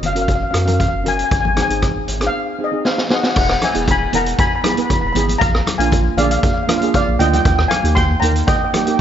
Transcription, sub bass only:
0.02 0.44 F#1 medium
0.54 0.86 F#2 medium
0.93 1.24 F#1 medium
1.31 1.63 G#1 loud
1.70 2.01 G#1 medium
2.08 2.29 G#1 medium
3.36 3.57 E1 loud
3.75 4.06 E1 medium
4.13 4.34 E1 loud
5.02 5.13 E1 medium
5.15 5.36 G#1 loud
5.41 5.62 A#1 loud
5.78 6.10 A#1 loud
6.17 6.38 A#1 loud
7.07 7.18 A#1 medium
7.19 7.40 D2 loud
7.45 7.66 D#2 loud
7.84 8.15 D#2 loud
8.22 8.43 D#2 medium

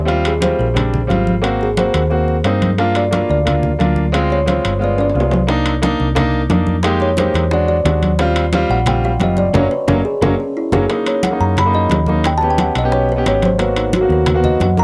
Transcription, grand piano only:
0.05 0.30 G3 medium
0.05 0.31 C4 medium
0.05 0.31 F4 loud
0.40 0.65 G3 medium
0.40 0.65 C4 medium
0.40 0.66 F4 medium
0.74 0.98 G3 medium
0.74 0.99 C4 medium
0.74 1.00 D4 medium
1.07 1.32 G3 medium
1.07 1.33 C4 medium
1.07 1.33 F4 medium
1.42 1.66 A#3 medium
1.42 1.67 C4 medium
1.42 1.67 F#4 medium
1.77 2.01 A#3 medium
1.77 2.01 C4 medium
1.77 2.01 F#4 medium
2.10 2.34 A#3 medium
2.10 2.34 C4 medium
2.10 2.35 F#4 medium
2.44 2.68 A#3 medium
2.44 2.69 C4 medium
2.44 2.69 D#4 medium
2.78 3.02 A#3 loud
2.78 3.02 D4 medium
2.78 3.03 F4 loud
3.11 3.35 A#3 medium
3.11 3.36 D4 medium
3.11 3.36 F4 medium
3.45 3.69 A#3 medium
3.45 3.70 D4 medium
3.45 3.70 F4 medium
3.79 4.03 A#3 medium
3.79 4.03 D4 medium
3.79 4.04 F4 medium
4.12 4.37 G#3 loud
4.12 4.37 C4 medium
4.12 4.38 F4 loud
4.46 4.70 G#3 medium
4.46 4.71 C4 medium
4.46 4.71 F4 medium
4.79 5.04 G#3 medium
4.79 5.04 B3 medium
4.79 5.05 F4 medium
5.14 5.38 G#3 medium
5.14 5.39 B3 medium
5.14 5.39 F4 medium
5.47 5.72 A#3 medium
5.47 5.72 D4 medium
5.47 5.73 D#4 loud
5.82 6.06 A#3 medium
5.82 6.07 D4 medium
5.82 6.07 D#4 loud
6.15 6.40 A#3 loud
6.15 6.40 D4 medium
6.15 6.41 D#4 loud
6.50 6.74 A#3 medium
6.50 6.74 D4 medium
6.50 6.75 D#4 medium
6.83 7.08 G#3 loud
6.83 7.08 A#3 medium
6.83 7.08 D#4 medium
6.83 7.08 G4 loud
7.18 7.42 G#3 medium
7.18 7.42 A#3 medium
7.18 7.42 D#4 medium
7.18 7.43 G4 medium
7.51 7.75 G#3 medium
7.51 7.76 D4 medium
7.51 7.76 F#4 medium
7.85 8.09 G#3 medium
7.85 8.09 D4 medium
7.85 8.10 F#4 medium
8.19 8.43 G3 medium
8.19 8.43 C4 medium
8.19 8.44 F4 loud
8.53 8.77 G3 loud
8.53 8.77 C4 medium
8.53 8.78 F4 loud
8.86 9.10 G3 medium
8.86 9.11 C4 medium
8.86 9.11 F4 medium
9.19 9.44 G3 medium
9.19 9.44 C4 medium
9.19 9.45 F4 medium
9.54 9.65 F#3 loud
9.54 9.65 A#3 medium
9.54 9.65 C#4 loud
9.88 9.99 F#3 medium
9.88 9.99 A#3 loud
9.88 9.99 C#4 loud
10.22 10.33 F#3 medium
10.22 10.33 A#3 medium
10.22 10.33 C#4 medium
10.72 10.83 F#3 medium
10.72 10.84 A#3 medium
10.72 10.83 C#4 medium
10.89 11.19 A#3 medium
10.89 11.19 C#4 medium
10.89 11.20 D#4 medium
11.31 11.55 A#3 medium
11.31 11.55 C#4 medium
11.31 11.56 D#4 medium
11.66 11.95 A#3 medium
11.66 11.95 C#4 medium
11.66 11.96 D#4 medium
12.07 12.25 A#3 medium
12.07 12.25 C#4 medium
12.07 12.25 D#4 medium
12.41 12.71 B3 medium
12.41 12.71 C#4 medium
12.41 12.72 G4 medium
12.82 13.07 B3 medium
12.82 13.08 C#4 medium
12.82 13.08 G4 loud
13.16 13.46 B3 medium
13.16 13.47 C#4 medium
13.16 13.48 G4 loud
13.58 13.89 A#3 medium
13.58 13.89 B3 medium
13.58 13.90 F#4 medium
14.01 14.25 A#3 medium
14.01 14.25 B3 medium
14.01 14.26 F#4 medium
14.34 14.65 A#3 medium
14.34 14.65 B3 medium
14.34 14.65 F#4 medium
14.77 14.84 A#3 medium
14.77 14.84 B3 medium
14.77 14.84 F#4 medium

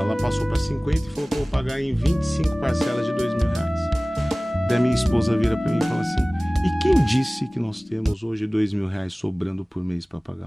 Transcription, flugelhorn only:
0.00 1.31 B4 loud
2.02 2.09 D5 medium
2.07 2.44 C#5 medium
2.44 3.58 D5 medium
3.57 4.31 E5 loud
4.32 5.08 E5 loud
5.07 5.43 D5 medium
5.43 5.82 E5 medium
5.81 6.32 F#5 loud
6.33 6.42 G5 medium
6.41 7.68 G#5 loud

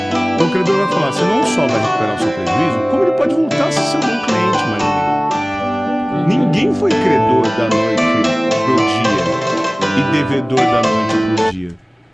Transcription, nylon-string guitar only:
0.00 0.35 G2 medium
0.09 0.35 G3 soft
0.09 0.36 B3 soft
0.09 0.35 D4 soft
0.36 0.78 G3 soft
0.36 0.79 B3 soft
0.36 0.79 D4 medium
0.63 1.14 D3 medium
0.88 1.31 G3 soft
0.88 1.31 B3 soft
0.88 1.31 D4 soft
1.15 1.66 G2 medium
1.40 1.62 G3 soft
1.40 1.62 B3 soft
1.40 1.62 D4 medium
1.68 2.18 C3 medium
1.94 2.17 G3 soft
1.94 2.18 C4 soft
1.94 2.18 E4 soft
2.18 2.61 G3 soft
2.18 2.61 C4 soft
2.18 2.61 E4 soft
2.45 2.96 G2 medium
2.71 3.14 G3 soft
2.71 3.14 C4 soft
2.71 3.14 E4 medium
2.97 3.48 C3 medium
3.24 3.45 G3 medium
3.24 3.46 C4 soft
3.24 3.46 E4 medium
3.50 4.01 D3 medium
3.75 4.01 A3 soft
3.75 4.01 D4 soft
3.75 4.01 F#4 medium
4.02 4.44 A3 soft
4.02 4.44 D4 soft
4.02 4.44 F#4 soft
4.29 4.79 A2 medium
4.52 4.95 A3 soft
4.52 4.96 D4 soft
4.52 4.96 F#4 soft
4.80 5.31 D3 medium
5.06 5.27 A3 soft
5.06 5.28 D4 soft
5.06 5.28 F#4 soft
5.33 5.84 G2 medium
5.59 5.84 G3 soft
5.59 5.84 B3 soft
5.59 5.85 D4 soft
5.85 6.27 G3 soft
5.85 6.27 B3 soft
5.85 6.28 D4 soft
6.12 6.63 D3 medium
6.38 6.80 G3 soft
6.38 6.80 B3 soft
6.38 6.80 D4 soft
6.64 7.15 G2 medium
6.89 7.11 G3 soft
6.89 7.11 B3 soft
6.89 7.11 D4 medium
7.15 7.67 A2 medium
7.42 7.66 A3 soft
7.42 7.66 C4 soft
7.42 7.67 E4 soft
7.67 8.10 A3 soft
7.67 8.10 C4 soft
7.67 8.10 E4 medium
7.94 8.46 E2 medium
8.20 8.63 A3 medium
8.20 8.63 C4 soft
8.20 8.63 E4 medium
8.47 8.98 A2 medium
8.72 8.94 A3 medium
8.72 8.94 C4 soft
8.72 8.94 E4 medium
8.99 9.50 C3 medium
9.25 9.50 G3 soft
9.25 9.51 C4 soft
9.25 9.51 E4 soft
9.52 9.94 G3 soft
9.52 9.94 C4 soft
9.52 9.94 E4 medium
9.79 10.30 G2 medium
10.06 10.48 G3 soft
10.06 10.48 C4 soft
10.06 10.48 E4 medium
10.32 10.83 C3 medium
10.58 10.79 G3 medium
10.58 10.79 C4 medium
10.58 10.79 E4 medium
10.85 11.35 A2 medium
11.11 11.36 A3 soft
11.11 11.37 C4 soft
11.11 11.36 E4 medium
11.37 11.52 A3 soft
11.37 11.52 C4 soft
11.37 11.52 E4 soft

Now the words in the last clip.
Porque o credor vai falar, você não só vai recuperar o seu prejuízo, como ele pode voltar a ser seu bom cliente, Marilene. Uhum. Ninguém foi credor da noite pro dia e devedor da noite pro dia.